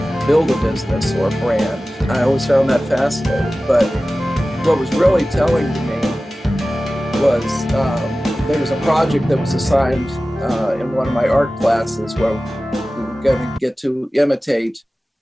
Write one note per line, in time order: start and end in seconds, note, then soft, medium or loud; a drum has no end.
0.00 9.89 A3 medium
0.00 9.89 D4 medium
0.00 9.89 F4 medium
0.00 9.89 A4 medium
0.00 0.11 D5 medium
0.06 0.19 F1 medium
0.06 0.19 F2 loud
0.14 0.30 C5 medium
0.20 0.33 D1 medium
0.20 0.33 D2 medium
0.20 ride medium
0.30 0.47 A4 medium
0.35 0.60 D1 medium
0.35 0.57 D2 medium
0.48 0.67 C5 medium
0.48 snare medium
0.48 ride medium
0.61 0.74 C2 medium
0.61 0.75 C3 medium
0.61 kick loud
0.68 0.85 A4 medium
0.76 muted picked electric bass stroke soft
0.76 muted clean electric guitar stroke medium
0.76 ride medium
0.86 1.02 D1 medium
0.86 1.04 G#4 medium
0.86 kick loud
0.91 1.03 D2 medium
1.03 1.42 D1 medium
1.03 1.44 D2 medium
1.03 1.22 G4 medium
1.03 kick medium
1.03 ride medium
1.23 1.40 A4 medium
1.31 ride medium
1.42 1.71 D1 medium
1.42 1.68 A4 loud
1.47 1.68 D2 medium
1.59 snare loud
1.59 ride medium
1.86 ride medium
2.00 2.14 G1 medium
2.00 2.14 G2 loud
2.00 kick loud
2.14 3.35 D1 medium
2.14 3.39 D2 loud
2.14 ride medium
2.42 ride medium
2.69 snare loud
2.69 ride medium
2.97 ride medium
3.25 3.44 G5 medium
3.25 kick loud
3.25 ride medium
3.39 3.52 A1 medium
3.39 3.53 A2 loud
3.39 kick medium
3.44 3.62 F5 medium
3.52 3.79 D1 medium
3.52 3.76 D2 medium
3.52 ride medium
3.63 3.81 D5 medium
3.80 4.00 F5 medium
3.80 snare loud
3.80 ride medium
3.95 4.34 F1 loud
3.95 4.36 F2 loud
3.95 kick medium
4.02 4.19 D5 medium
4.08 ride medium
4.20 4.37 C5 loud
4.36 4.49 D1 medium
4.36 4.50 D2 loud
4.36 4.56 D5 medium
4.36 kick loud
4.36 ride medium
4.50 4.63 F1 medium
4.50 4.64 F2 medium
4.58 4.75 C5 medium
4.64 4.78 D1 medium
4.64 4.78 D2 medium
4.64 ride medium
4.78 5.04 D1 medium
4.78 5.01 D2 medium
4.78 4.94 A4 medium
4.92 5.12 C5 medium
4.92 snare loud
4.92 ride medium
5.06 5.19 C2 medium
5.06 5.20 C3 loud
5.06 kick loud
5.14 5.31 A4 medium
5.19 muted clean electric guitar stroke medium
5.19 muted picked electric bass stroke soft
5.19 ride medium
5.33 5.47 D1 medium
5.33 5.47 D2 medium
5.33 5.49 G4 medium
5.33 kick loud
5.47 5.87 D1 loud
5.47 5.89 D2 loud
5.47 5.68 G4 medium
5.47 kick loud
5.47 ride loud
5.69 5.86 A4 medium
5.75 ride medium
5.87 6.15 D1 medium
5.87 6.12 D2 medium
5.87 6.13 D5 medium
6.03 snare loud
6.03 ride medium
6.31 ride medium
6.44 6.58 G1 medium
6.44 6.58 G2 medium
6.44 kick loud
6.58 7.80 D1 medium
6.58 7.83 D2 loud
6.58 7.41 D5 loud
6.58 ride medium
6.86 ride medium
7.13 snare loud
7.13 ride medium
7.39 7.42 B4 medium
7.39 ride medium
7.44 7.56 C5 medium
7.58 7.70 A4 medium
7.69 8.78 A4 loud
7.69 kick loud
7.69 ride medium
7.83 7.96 A1 medium
7.83 7.97 A2 loud
7.83 kick medium
7.97 8.24 D1 medium
7.97 8.20 D2 medium
7.97 ride medium
8.25 snare loud
8.25 ride medium
8.39 8.52 F1 medium
8.39 8.52 F2 medium
8.39 kick medium
8.53 8.79 F1 medium
8.53 8.80 F2 loud
8.53 ride medium
8.81 9.07 D2 medium
8.81 9.08 D3 loud
8.81 snare medium
8.95 snare medium
9.08 9.22 C2 medium
9.08 9.22 C3 medium
9.08 high tom medium
9.23 9.36 A1 medium
9.23 9.36 A2 loud
9.23 high tom medium
9.36 9.63 F1 medium
9.36 9.64 F2 loud
9.36 9.81 A4 medium
9.36 mid tom medium
9.50 mid tom medium
9.64 9.91 D1 medium
9.64 9.91 D2 loud
9.64 floor tom medium
9.79 9.94 G4 loud
9.79 floor tom medium
9.92 10.59 D1 medium
9.92 11.03 D2 medium
9.92 11.03 A2 medium
9.92 11.04 D3 medium
9.92 11.05 A3 medium
9.92 10.37 F4 medium
9.92 11.06 F4 medium
9.92 kick medium
9.92 open hi-hat soft
10.36 10.50 G4 medium
10.49 10.92 F4 medium
10.49 snare loud
10.49 open hi-hat soft
10.76 11.42 D2 medium
10.92 11.06 E4 medium
11.03 12.15 D2 medium
11.03 12.14 A2 medium
11.03 12.17 D3 medium
11.03 12.17 A3 medium
11.03 11.31 D4 medium
11.03 12.18 F4 medium
11.03 kick medium
11.03 open hi-hat soft
11.32 11.46 C4 medium
11.32 kick medium
11.60 12.04 D1 medium
11.60 12.05 F4 medium
11.60 snare medium
11.60 open hi-hat soft
12.04 12.17 E4 medium
12.16 12.82 D1 medium
12.16 13.27 D2 medium
12.16 13.26 A2 medium
12.16 13.29 D3 medium
12.16 13.29 A3 medium
12.16 12.60 D4 medium
12.16 13.30 F4 medium
12.16 kick loud
12.16 open hi-hat soft
12.45 snare soft
12.58 12.73 E4 medium
12.72 12.79 D4 medium
12.72 snare loud
12.72 open hi-hat soft
12.78 12.85 E4 medium
12.86 13.12 D4 medium
13.00 13.58 D2 medium
13.14 13.20 C4 medium
13.28 13.58 D2 medium
13.28 13.58 A2 medium
13.28 13.58 D3 medium
13.28 13.58 A3 medium
13.28 13.41 B3 medium
13.28 13.58 F4 medium
13.28 kick medium
13.28 open hi-hat soft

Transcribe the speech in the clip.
build a business or a brand. I always found that fascinating. But what was really telling to me was um, there was a project that was assigned uh, in one of my art classes where we were going to get to imitate